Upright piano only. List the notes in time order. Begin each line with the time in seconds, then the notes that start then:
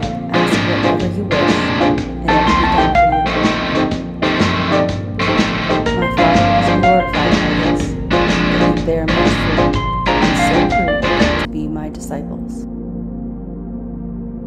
0.34 D4 F4 G#4 C5
0.83 D4 F4 G#4 C5
1.31 G#4 C5
1.41 D4 F4 G#4 C5
1.80 D4 F4 G#4 C5
2.29 D#4 G4 A4 C5
2.77 D#4 G4 A4 C5
3.24 A4 C5
3.34 D#4 G4 A4 C5
3.75 D#4 G4 A4 C5
4.22 D#4 G4 A4 C5
4.70 D#4 G4 A4 D5
5.18 A4 C5
5.28 D#4 G4 A4 C5
5.69 D#4 G4 A4 C5
6.18 D4 F4 G#4 C5
6.66 D4 F4 G#4 C5
7.15 G#4 C5
7.24 D4 F4 G#4 C5
7.65 D4 F4 G#4 C5
8.12 D4 F4 G#4 C5
8.60 D4 F4 G#4 C5
9.09 G#4 C5
9.17 D4 F4 G#4 C5
9.57 D4 F4 G#4 C5
10.08 D4 F4 G#4 C5
10.54 D4 F4 G#4 C5
11.02 G#4 C5
11.09 D4 F4 G#4 C5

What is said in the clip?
Ask whatever you wish, and it will be done for you. My Father is glorified by this, that you bear much fruit, and so prove to be my disciples.